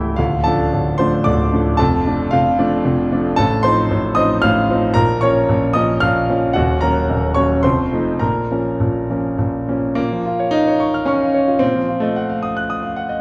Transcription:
0.00 0.20 C#1 medium
0.00 0.21 C#2 medium
0.00 0.21 E3 medium
0.00 0.21 A3 medium
0.00 0.21 E4 medium
0.00 0.14 G4 medium
0.00 0.21 A4 medium
0.00 0.17 G5 medium
0.00 0.21 A5 medium
0.16 0.45 D1 medium
0.16 0.45 D2 medium
0.16 0.43 F4 medium
0.16 0.44 F5 medium
0.44 0.70 F3 medium
0.44 0.70 A3 medium
0.44 0.70 D4 medium
0.44 0.95 A4 medium
0.44 0.98 A5 medium
0.73 0.99 D1 medium
0.73 0.99 D2 medium
0.98 1.23 F3 medium
0.98 1.24 A3 medium
0.98 1.24 D4 medium
0.98 1.24 C5 medium
0.98 1.25 C6 medium
1.24 1.52 D1 medium
1.24 1.52 D2 medium
1.24 1.75 D5 medium
1.24 1.78 D6 medium
1.53 1.77 F3 medium
1.53 1.77 A3 medium
1.53 1.77 D4 medium
1.77 2.05 F1 medium
1.77 2.05 F2 medium
1.77 2.28 A4 medium
1.77 2.31 A5 medium
2.06 2.30 F3 medium
2.06 2.30 A3 medium
2.06 2.30 D4 medium
2.31 2.59 F1 medium
2.31 2.58 F2 medium
2.31 3.34 F4 medium
2.31 3.38 F5 loud
2.58 2.82 F3 medium
2.58 2.83 A3 medium
2.58 2.83 D4 medium
2.85 3.11 F1 medium
2.85 3.11 F2 medium
3.12 3.36 F3 medium
3.12 3.36 A3 medium
3.12 3.36 D4 medium
3.36 3.64 A1 medium
3.36 3.64 A2 medium
3.36 3.62 A4 medium
3.36 3.64 A5 loud
3.63 3.88 F3 medium
3.63 3.89 C4 medium
3.63 3.89 D#4 medium
3.63 4.13 C5 medium
3.63 4.16 C6 loud
3.91 4.16 A1 medium
3.91 4.16 A2 medium
4.15 4.40 F3 medium
4.15 4.41 C4 medium
4.15 4.41 D#4 medium
4.15 4.41 D#5 medium
4.15 4.42 D#6 loud
4.42 4.69 A1 medium
4.42 4.69 A2 medium
4.42 4.92 F5 medium
4.42 4.95 F6 loud
4.70 4.94 F3 medium
4.70 4.94 C4 medium
4.70 4.94 D#4 medium
4.94 5.22 A#1 medium
4.94 5.22 A#2 medium
4.94 5.20 A#4 medium
4.94 5.21 A#5 loud
5.21 5.47 F3 medium
5.21 5.47 A#3 medium
5.21 5.47 C#4 medium
5.21 5.72 C#5 medium
5.21 5.74 C#6 medium
5.49 5.74 A#1 medium
5.49 5.75 A#2 medium
5.73 5.99 F3 medium
5.73 6.00 A#3 medium
5.73 6.00 C#4 medium
5.73 6.00 D#5 medium
5.73 6.01 D#6 loud
6.00 6.28 A#1 medium
6.00 6.28 A#2 medium
6.00 6.52 F5 medium
6.00 6.55 F6 loud
6.29 6.53 F3 medium
6.29 6.53 A#3 medium
6.29 6.54 C#4 medium
6.53 6.82 D#1 medium
6.53 6.81 D#2 medium
6.53 6.80 F#4 medium
6.53 6.81 F#5 medium
6.81 7.06 F#3 medium
6.81 7.07 A#3 medium
6.81 7.07 C#4 medium
6.81 7.32 A#4 medium
6.81 7.35 A#5 medium
7.10 7.36 D#1 medium
7.10 7.36 D#2 medium
7.34 7.61 F#3 medium
7.34 7.61 A#3 medium
7.34 7.62 C#4 medium
7.34 7.62 C#5 medium
7.34 7.63 C#6 medium
7.63 7.92 F1 medium
7.63 7.92 F2 medium
7.63 8.17 C5 medium
7.63 8.21 C6 medium
7.93 8.19 F3 soft
7.93 8.19 A3 soft
7.93 8.19 D#4 medium
8.19 8.50 A#1 medium
8.19 8.50 A#2 medium
8.19 9.34 A#4 medium
8.19 9.38 A#5 medium
8.51 8.77 F3 soft
8.51 8.78 A#3 soft
8.51 8.78 C#4 medium
8.80 9.09 A#1 medium
8.80 9.09 A#2 medium
9.10 9.36 F3 soft
9.10 9.36 A#3 soft
9.10 9.37 C#4 medium
9.38 9.67 A#1 medium
9.38 9.67 A#2 medium
9.68 9.94 F3 soft
9.68 9.94 A#3 soft
9.68 9.95 C#4 medium
9.95 11.58 A#2 medium
9.95 10.52 A#3 medium
10.12 10.34 F3 medium
10.26 10.48 F4 medium
10.40 10.62 C#5 medium
10.51 11.06 D#4 loud
10.51 10.75 F5 medium
10.67 10.89 C#5 medium
10.80 11.02 C#6 medium
10.94 11.16 F6 medium
11.06 11.61 C#4 medium
11.06 11.29 C#6 medium
11.21 11.43 F5 medium
11.34 11.56 C#5 medium
11.48 11.62 F4 medium
11.59 13.18 A#2 medium
11.59 12.01 C4 medium
11.75 11.97 F3 medium
11.89 12.11 F4 medium
12.00 12.95 A3 medium
12.00 12.24 D#5 medium
12.16 12.38 F#5 medium
12.30 12.51 F5 medium
12.43 12.64 D#6 medium
12.57 12.77 F#6 medium
12.70 12.91 D#6 medium
12.83 13.04 F5 medium
12.96 13.18 F#5 medium
13.09 13.20 D#5 medium

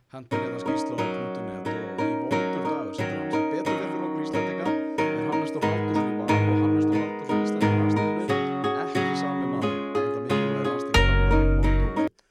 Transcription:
0.31 0.65 F#3 soft
0.31 0.65 C#4 soft
0.31 0.65 D#4 soft
0.31 0.64 A#4 soft
0.66 0.97 C#4 soft
0.66 0.97 D#4 soft
0.66 0.97 A#4 soft
0.98 1.64 F#3 medium
0.98 1.65 C#4 medium
0.98 1.65 D#4 medium
0.98 1.66 A#4 medium
1.65 1.99 F#3 soft
1.65 1.99 C#4 soft
1.65 1.98 D#4 soft
1.65 1.97 A#4 soft
1.98 2.31 C#4 soft
1.98 2.31 D#4 soft
1.98 2.31 A#4 soft
2.31 2.65 F#3 medium
2.31 2.65 C#4 medium
2.31 2.64 D#4 medium
2.31 2.63 A#4 medium
2.65 2.97 C#4 soft
2.65 2.98 D#4 soft
2.65 2.98 A#4 soft
2.98 3.32 D#3 soft
2.98 3.32 F#3 medium
2.98 3.32 C#4 medium
2.98 3.33 D#4 medium
2.98 3.32 A#4 medium
3.33 3.65 C#4 soft
3.33 3.65 D#4 soft
3.33 3.65 A#4 soft
3.65 4.36 D#3 medium
3.65 4.32 F#3 medium
3.65 4.32 C#4 medium
3.65 4.34 D#4 medium
3.65 4.34 A#4 medium
4.33 4.66 F#3 soft
4.33 4.65 C#4 soft
4.33 4.65 D#4 medium
4.33 4.64 A#4 soft
4.65 4.98 C#4 soft
4.65 4.97 D#4 soft
4.65 4.97 A#4 soft
4.98 5.31 D#3 medium
4.98 5.31 F#3 soft
4.98 5.31 C#4 medium
4.98 5.31 D#4 medium
4.98 5.31 A#4 medium
5.32 5.62 C#4 soft
5.32 5.61 D#4 soft
5.32 5.61 A#4 soft
5.61 5.95 G#2 soft
5.61 5.96 D#3 soft
5.61 5.95 G#3 medium
5.61 5.94 B3 medium
5.61 5.94 D#4 medium
5.61 5.94 A#4 medium
5.95 6.28 G#3 soft
5.95 6.28 B3 soft
5.95 6.28 D#4 soft
5.95 6.28 A#4 soft
6.28 6.94 G#2 medium
6.28 6.95 D#3 medium
6.28 6.92 G#3 medium
6.28 6.92 B3 medium
6.28 6.93 D#4 medium
6.28 6.94 A#4 medium
6.92 7.27 G#3 soft
6.92 7.27 B3 medium
6.92 7.28 D#4 soft
6.92 7.28 A#4 soft
7.29 7.60 G#3 soft
7.29 7.61 B3 soft
7.29 7.60 D#4 soft
7.29 7.61 A#4 soft
7.61 7.94 G#2 medium
7.61 7.94 D#3 medium
7.61 7.95 G#3 medium
7.61 7.95 B3 medium
7.61 7.95 D#4 medium
7.61 7.95 A#4 medium
7.96 8.28 G#3 soft
7.96 8.29 B3 soft
7.96 8.29 D#4 soft
7.96 8.28 A#4 soft
8.28 8.61 C#3 medium
8.28 8.62 F#3 medium
8.28 8.62 C#4 medium
8.28 8.62 F#4 medium
8.28 8.62 G#4 medium
8.64 8.94 C#4 soft
8.64 8.94 F#4 soft
8.64 8.95 G#4 soft
8.95 9.61 C#3 medium
8.95 9.61 F#3 medium
8.95 9.62 C#4 medium
8.95 9.61 F#4 medium
8.95 9.62 G#4 medium
9.61 9.95 G#3 soft
9.61 9.95 C#4 medium
9.61 9.95 F4 soft
9.61 9.94 G#4 medium
9.95 10.28 C#4 soft
9.95 10.29 F4 soft
9.95 10.28 G#4 soft
10.29 10.63 C#3 medium
10.29 10.63 G#3 medium
10.29 10.63 C#4 medium
10.29 10.63 F4 medium
10.29 10.63 G#4 medium
10.64 10.97 C#4 soft
10.64 10.97 F4 soft
10.64 10.97 G#4 soft
10.94 11.82 F#1 medium
10.94 11.30 F#3 medium
10.94 11.30 C#4 medium
10.94 11.30 D#4 medium
10.94 12.07 A#4 medium
10.94 11.29 A#4 medium
11.31 11.62 C#4 soft
11.31 11.63 D#4 soft
11.31 11.63 A#4 soft
11.63 11.96 F#3 medium
11.63 11.96 C#4 medium
11.63 11.96 D#4 medium
11.63 11.95 A#4 medium
11.96 12.07 C#4 soft
11.96 12.07 D#4 soft
11.96 12.07 A#4 soft

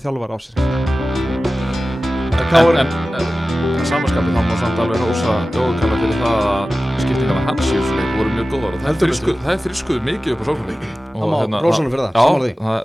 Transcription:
0.56 0.81 C2 medium
0.56 1.73 C3 medium
0.56 0.71 D4 medium
0.56 2.02 E4 soft
0.56 kick medium
0.56 closed hi-hat medium
0.71 0.99 C4 medium
0.86 1.34 C2 medium
0.86 2.29 G4 soft
0.86 kick medium
0.86 closed hi-hat medium
1.00 1.15 D4 medium
1.15 2.89 G3 medium
1.15 1.29 E4 medium
1.15 closed hi-hat medium
1.29 1.58 C4 soft
1.44 1.92 C2 medium
1.44 snare loud
1.44 closed hi-hat medium
1.58 1.73 B3 medium
1.73 2.28 C3 soft
1.73 2.03 D4 medium
1.73 closed hi-hat medium
2.02 2.26 C2 medium
2.02 2.28 E4 medium
2.02 2.17 E4 medium
2.02 closed hi-hat medium
2.17 2.32 G4 medium
2.32 3.04 E2 medium
2.32 4.04 E3 medium
2.32 3.77 D4 medium
2.32 2.61 E4 medium
2.32 kick medium
2.32 closed hi-hat medium
2.61 2.75 B3 medium
2.61 4.03 G4 soft
2.61 closed hi-hat medium
2.76 3.05 D4 medium
2.90 4.07 G3 medium
2.90 closed hi-hat medium
3.05 3.19 B3 medium
3.18 3.91 E2 medium
3.18 3.48 D4 medium
3.18 snare medium
3.18 closed hi-hat medium
3.48 4.03 B2 medium
3.48 3.63 E4 medium
3.48 closed hi-hat medium
3.63 3.77 G4 medium
3.77 3.91 C4 medium
3.77 4.06 D4 medium
3.77 closed hi-hat medium
3.91 4.05 D4 soft
4.05 4.31 F2 medium
4.05 4.92 F3 medium
4.05 5.82 C4 medium
4.05 4.21 D4 medium
4.05 kick medium
4.05 closed hi-hat medium
4.21 4.50 C4 medium
4.35 4.84 F2 medium
4.35 5.78 F4 soft
4.35 kick medium
4.35 closed hi-hat medium
4.50 4.65 D4 medium
4.63 6.15 A3 medium
4.63 4.80 E4 medium
4.63 closed hi-hat soft
4.80 5.09 C4 medium
4.93 5.43 F2 medium
4.93 5.22 F3 medium
4.93 snare medium
4.93 closed hi-hat medium
5.09 5.23 B3 medium
5.23 5.52 E3 medium
5.23 5.53 D4 medium
5.23 closed hi-hat soft
5.53 5.77 F2 medium
5.53 5.82 D3 medium
5.53 5.66 E4 medium
5.53 closed hi-hat medium
5.67 5.81 F4 medium
5.81 6.54 C2 medium
5.81 6.97 C3 medium
5.81 6.11 E4 medium
5.81 7.29 E4 medium
5.81 kick medium
5.81 closed hi-hat medium
6.11 6.25 C4 medium
6.11 7.55 G4 soft
6.11 closed hi-hat medium
6.25 6.56 E4 medium
6.39 7.66 G3 medium
6.39 closed hi-hat medium
6.56 6.71 C4 medium
6.70 7.42 C2 medium
6.70 7.00 D4 medium
6.70 snare soft
6.98 7.54 C3 medium
6.98 7.14 E4 medium
6.98 high tom medium
7.14 7.29 G4 medium
7.14 mid tom medium
7.29 7.58 D4 medium
7.29 7.55 E4 medium
7.29 mid tom medium
7.57 11.11 C2 medium
7.57 11.14 C3 medium
7.57 7.63 C4 medium
7.57 kick medium
7.57 crash medium
7.63 11.20 E4 medium
7.63 11.19 G4 medium
7.68 11.24 G3 medium
7.68 11.24 C5 medium
7.78 11.34 E4 medium
7.88 11.45 G4 medium
7.98 11.54 A4 soft

